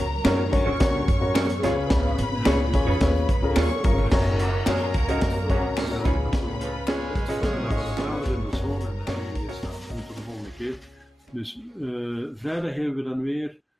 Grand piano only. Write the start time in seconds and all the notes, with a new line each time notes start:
0.24 C#4 F#4 A#4 C#5
0.52 C#4 F#4 A#4 C#5
0.79 C#4 F#4 A#4 C#5
1.21 C#4 F#4 A#4 C#5
1.63 C#3 C#4 F4 G#4 C#5
2.45 C#4 F4 G#4 C#5
2.73 C#4 F4 G#4 C#5
3.02 C#4 F4 G#4 C#5
3.42 C#4 F4 G#4 A#4
3.84 C#4 F4 G#4 A#4
4.12 C#4 F#4 A#4 C#5
4.67 C#4 F#4 A#4 C#5
5.08 C#4 F#4 A#4 D#5
5.49 C#4 F#4 A#4 C#5
5.90 C#4 F#4 A#4 C#5
6.04 C#3 C#4 D#4 G#4 C#5
6.11 F4
6.87 C#4 F4 G#4 C#5
7.28 C#4 F4 G#4 D#5
7.69 C#4 F4 G#4 D#5
8.11 C#4 F4 G#4 B4
8.53 C#4 F#4 A#4 C#5
9.07 C#4 F#4 A#4 C#5
9.48 C#4 F#4 A#4 C#5
9.89 C#4 F#4 A#4 D#5
10.30 C#4 F#4 A#4 C#5
10.44 C#3 C#4 E4 G#4 C#5
10.51 F4
11.27 C#4 F4 G#4 C#5
11.69 C#4 F4 G#4 C#5
12.09 C#4 F4 G#4 C#5
12.51 C#4 F4 G#4 C#5